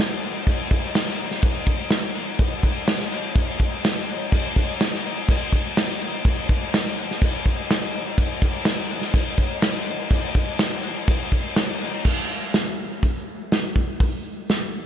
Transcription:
0.23 crash medium
0.47 kick loud
0.47 crash medium
0.71 kick medium
0.71 crash medium
0.95 snare loud
0.95 crash medium
1.08 snare soft
1.20 crash medium
1.31 snare soft
1.42 kick loud
1.42 crash medium
1.66 kick medium
1.66 crash medium
1.90 snare loud
1.90 crash medium
2.15 crash medium
2.39 kick loud
2.39 crash medium
2.63 kick loud
2.63 crash medium
2.87 snare loud
2.87 crash medium
3.00 snare soft
3.12 crash medium
3.36 kick loud
3.36 crash medium
3.60 kick medium
3.60 crash medium
3.85 snare loud
3.85 crash medium
4.09 crash medium
4.32 kick loud
4.32 crash loud
4.56 kick medium
4.56 crash medium
4.81 snare loud
4.81 crash medium
4.94 snare soft
5.05 crash medium
5.29 kick loud
5.29 crash loud
5.53 kick medium
5.53 crash medium
5.77 snare loud
5.77 crash loud
6.01 crash medium
6.25 kick loud
6.25 crash medium
6.49 kick medium
6.49 crash medium
6.74 snare loud
6.74 crash medium
6.86 snare soft
6.98 crash medium
7.11 snare soft
7.22 kick loud
7.22 crash medium
7.46 kick medium
7.46 crash medium
7.70 snare loud
7.70 crash medium
7.94 crash medium
8.18 kick loud
8.18 crash medium
8.42 kick medium
8.42 crash medium
8.65 snare loud
8.65 crash medium
8.90 crash medium
9.01 snare soft
9.13 kick loud
9.13 crash medium
9.37 kick medium
9.37 crash medium
9.62 snare loud
9.62 crash medium
9.87 crash medium
10.11 kick loud
10.11 crash medium
10.35 kick medium
10.35 crash medium
10.59 snare loud
10.59 crash medium
10.83 crash medium
11.08 kick loud
11.08 crash medium
11.31 kick medium
11.31 crash medium
11.56 snare loud
11.56 crash medium
11.81 crash medium
12.05 kick loud
12.05 crash medium
12.54 snare loud
12.54 open hi-hat soft
13.03 kick medium
13.03 open hi-hat soft
13.52 snare loud
13.52 open hi-hat soft
13.76 kick medium
14.00 kick loud
14.00 open hi-hat soft
14.50 snare loud
14.50 open hi-hat soft

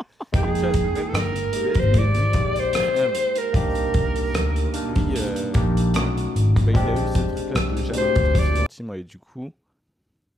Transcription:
0.32 0.81 F1 medium
0.32 1.35 G#3 medium
0.32 1.36 A#3 medium
0.32 1.36 D#4 medium
0.32 1.37 G5 medium
0.32 kick loud
0.32 closed hi-hat medium
0.37 1.11 G#4 medium
0.55 closed hi-hat soft
0.74 kick medium
0.74 closed hi-hat medium
0.95 closed hi-hat soft
1.10 1.44 G1 medium
1.10 1.20 A4 medium
1.15 cross-stick medium
1.15 closed hi-hat medium
1.19 1.81 A#4 medium
1.36 closed hi-hat soft
1.52 2.21 G#3 medium
1.52 2.22 A#3 medium
1.52 2.22 D#4 medium
1.52 2.22 G4 medium
1.52 closed hi-hat medium
1.74 2.34 G#1 medium
1.74 kick medium
1.74 closed hi-hat soft
1.79 2.00 C5 medium
1.94 kick medium
1.94 closed hi-hat medium
1.98 2.61 D5 medium
2.15 closed hi-hat soft
2.33 2.81 A#1 medium
2.33 3.35 G#3 medium
2.33 3.36 A#3 soft
2.33 3.36 D#4 medium
2.33 3.37 G4 medium
2.33 kick medium
2.33 cross-stick soft
2.33 closed hi-hat medium
2.56 3.39 C5 medium
2.56 closed hi-hat soft
2.73 cross-stick medium
2.73 closed hi-hat medium
2.96 closed hi-hat soft
3.15 closed hi-hat medium
3.35 3.55 A#4 medium
3.35 closed hi-hat soft
3.53 3.85 C2 medium
3.53 4.55 A#3 medium
3.53 4.56 D4 medium
3.53 4.56 D#4 medium
3.53 4.57 G4 medium
3.53 4.71 A#4 medium
3.53 kick loud
3.53 closed hi-hat medium
3.75 closed hi-hat soft
3.94 4.35 C2 medium
3.94 kick medium
3.94 closed hi-hat medium
4.16 closed hi-hat soft
4.34 4.65 D2 medium
4.34 cross-stick medium
4.34 closed hi-hat medium
4.56 closed hi-hat soft
4.73 5.42 A#3 medium
4.73 5.42 D4 medium
4.73 5.42 D#4 medium
4.73 5.43 A#4 medium
4.73 closed hi-hat medium
4.96 5.10 C2 medium
4.96 kick medium
4.96 closed hi-hat soft
5.16 closed hi-hat medium
5.36 closed hi-hat medium
5.54 5.96 A#1 medium
5.54 5.94 A#3 medium
5.54 5.94 D4 medium
5.54 5.95 D#4 medium
5.54 5.95 G4 medium
5.54 kick medium
5.54 cross-stick soft
5.54 closed hi-hat medium
5.77 closed hi-hat medium
5.94 6.25 B1 medium
5.94 6.62 A3 medium
5.94 6.62 C#4 medium
5.94 6.02 D4 medium
5.94 6.63 F#4 medium
5.94 cross-stick loud
5.94 closed hi-hat medium
6.01 6.66 D#4 medium
6.17 closed hi-hat soft
6.36 6.75 G#1 medium
6.36 closed hi-hat medium
6.56 kick medium
6.56 closed hi-hat soft
6.73 7.21 A#1 medium
6.73 7.76 G#3 loud
6.73 7.76 C4 medium
6.73 7.77 D4 loud
6.73 7.77 G4 loud
6.73 kick loud
6.73 closed hi-hat medium
6.96 closed hi-hat soft
7.15 kick medium
7.15 closed hi-hat medium
7.37 closed hi-hat soft
7.55 7.85 C2 medium
7.55 cross-stick medium
7.55 closed hi-hat medium
7.77 closed hi-hat soft
7.94 8.62 G#3 medium
7.94 8.62 C4 medium
7.94 8.63 D4 medium
7.94 8.02 F#4 medium
7.94 8.40 C5 medium
7.94 closed hi-hat medium
8.02 8.66 G4 medium
8.15 8.61 D2 medium
8.15 kick medium
8.15 closed hi-hat soft
8.35 8.66 D5 loud
8.35 kick medium
8.35 closed hi-hat medium
8.55 closed hi-hat soft

